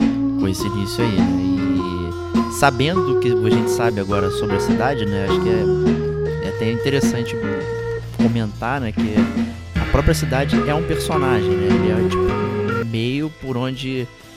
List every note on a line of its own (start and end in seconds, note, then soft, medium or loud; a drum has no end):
0.00 0.54 A#1 medium
0.00 0.43 C#4 medium
0.00 snare medium
0.00 closed hi-hat soft
0.41 0.60 D#4 medium
0.41 open hi-hat soft
0.59 1.72 A#1 medium
0.59 1.00 F4 medium
0.59 kick soft
0.59 open hi-hat soft
0.99 1.15 G#3 medium
0.99 1.16 C#4 medium
0.99 1.16 D4 medium
0.99 1.08 D#4 medium
1.18 1.79 C#4 medium
1.18 snare medium
1.18 closed hi-hat medium
1.57 1.74 G#3 medium
1.57 1.75 C#4 soft
1.57 1.74 D4 medium
1.57 open hi-hat soft
1.75 2.89 F1 medium
1.75 2.36 F4 medium
1.75 kick soft
1.75 open hi-hat soft
2.34 2.90 F4 medium
2.34 snare medium
2.34 closed hi-hat soft
2.92 4.06 G#1 medium
2.92 3.89 F#4 medium
2.92 kick soft
2.92 open hi-hat soft
3.51 4.42 G#3 medium
3.51 4.42 B3 medium
3.51 4.42 F#4 medium
3.51 4.42 A#4 medium
3.51 snare medium
3.51 closed hi-hat medium
4.09 5.22 B1 medium
4.09 4.71 G#4 medium
4.09 kick soft
4.09 open hi-hat soft
4.49 4.66 G#3 medium
4.49 4.67 B3 medium
4.49 4.67 F#4 medium
4.49 4.67 A#4 medium
4.68 5.30 A#4 medium
4.68 snare medium
4.68 closed hi-hat soft
5.26 6.40 D#2 medium
5.26 5.63 D#3 medium
5.26 5.63 F#3 medium
5.26 5.63 C#4 medium
5.26 5.63 F4 medium
5.26 5.88 F#4 medium
5.26 kick soft
5.26 open hi-hat soft
5.86 6.27 G#4 medium
5.86 snare medium
5.86 closed hi-hat medium
6.25 7.97 A#4 medium
6.25 open hi-hat soft
6.43 7.38 G#1 medium
6.43 kick soft
6.43 open hi-hat soft
7.03 snare medium
7.03 closed hi-hat medium
7.41 7.50 G#1 soft
7.41 7.59 G#3 medium
7.41 7.60 C#4 medium
7.41 7.60 D4 medium
7.60 8.73 A#1 medium
7.60 kick soft
7.60 open hi-hat soft
8.19 snare medium
8.19 closed hi-hat medium
8.77 9.90 F1 medium
8.97 snare soft
9.16 9.34 G#3 medium
9.16 9.35 C#4 medium
9.16 9.35 D4 medium
9.16 snare medium
9.36 snare medium
9.76 kick medium
9.76 crash medium
9.94 10.51 D#2 medium
9.94 kick soft
10.34 ride soft
10.52 11.09 C#2 medium
10.52 kick soft
10.52 snare medium
10.52 hi-hat pedal medium
10.52 ride medium
10.57 11.10 G#4 medium
10.93 ride soft
11.11 11.68 F2 medium
11.11 12.07 F#4 medium
11.11 kick soft
11.11 ride medium
11.51 ride soft
11.69 12.26 F#2 medium
11.69 12.05 D#3 medium
11.69 12.06 F#3 medium
11.69 12.06 C#4 medium
11.69 12.06 F4 medium
11.69 kick soft
11.69 snare medium
11.69 hi-hat pedal medium
11.69 ride medium
12.10 12.29 F#4 medium
12.10 ride soft
12.28 12.82 G#2 medium
12.28 12.82 G#3 soft
12.28 12.82 B3 medium
12.28 12.82 F#4 medium
12.28 12.68 G#4 medium
12.28 12.82 A#4 medium
12.28 kick soft
12.28 ride medium
12.68 12.82 A#4 loud
12.68 ride soft